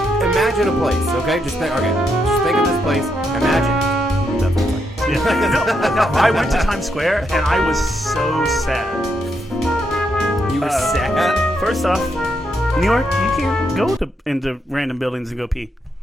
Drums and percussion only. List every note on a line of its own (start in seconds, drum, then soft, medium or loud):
0.04 ride medium
0.33 hi-hat pedal medium
0.33 ride medium
0.50 ride medium
0.63 ride medium
0.91 hi-hat pedal medium
0.91 ride medium
1.08 ride medium
1.20 ride medium
1.48 hi-hat pedal medium
1.48 ride medium
1.66 ride medium
1.77 ride medium
2.07 snare soft
2.07 hi-hat pedal medium
2.07 ride medium
2.25 kick medium
2.25 ride medium
2.36 ride medium
2.65 hi-hat pedal medium
2.65 ride medium
2.94 ride medium
3.24 hi-hat pedal medium
3.24 ride medium
3.40 snare medium
3.40 ride soft
3.52 ride medium
3.81 hi-hat pedal medium
3.81 ride medium
4.10 ride medium
4.39 hi-hat pedal medium
4.56 snare medium
4.68 kick medium
4.68 crash medium
4.98 hi-hat pedal medium
4.98 ride medium
5.14 snare medium
5.14 ride medium
5.55 hi-hat pedal soft
5.55 ride medium
5.85 ride soft
6.13 hi-hat pedal medium
6.13 ride medium
6.43 ride soft
6.59 ride soft
6.71 hi-hat pedal medium
6.71 ride medium
6.88 ride soft
6.99 snare soft
6.99 ride soft
7.18 kick soft
7.29 snare soft
7.29 hi-hat pedal soft
7.29 ride medium
7.46 kick medium
7.46 ride medium
7.87 hi-hat pedal soft
7.87 ride medium
8.16 ride medium
8.45 hi-hat pedal soft
8.45 ride medium
8.63 ride soft
8.75 ride medium
9.04 hi-hat pedal medium
9.04 ride medium
9.21 ride soft
9.32 ride medium
9.62 hi-hat pedal medium
9.62 ride medium
9.79 ride soft
9.91 snare soft
9.91 ride medium
10.09 kick soft
10.20 hi-hat pedal soft
10.20 ride medium
10.38 kick medium
10.50 ride medium
10.78 hi-hat pedal medium
10.78 ride medium
10.95 kick medium
10.95 ride medium
11.36 hi-hat pedal medium
11.36 ride medium
11.66 ride medium
11.95 hi-hat pedal medium
11.95 ride medium
12.12 ride soft
12.24 ride medium
12.53 hi-hat pedal medium
12.53 ride medium
12.70 ride soft
12.83 ride medium
13.11 hi-hat pedal medium
13.11 ride medium
13.28 ride soft
13.39 ride medium
13.69 hi-hat pedal soft
13.87 snare medium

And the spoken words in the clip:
imagine a place, okay? Just think, okay, just think of this place. Imagine it. That's what it's like. Yeah. no, no, I went to Times Square and I was so sad. You were Uh, sad? First off, New York, you can't go to into random buildings and go pee.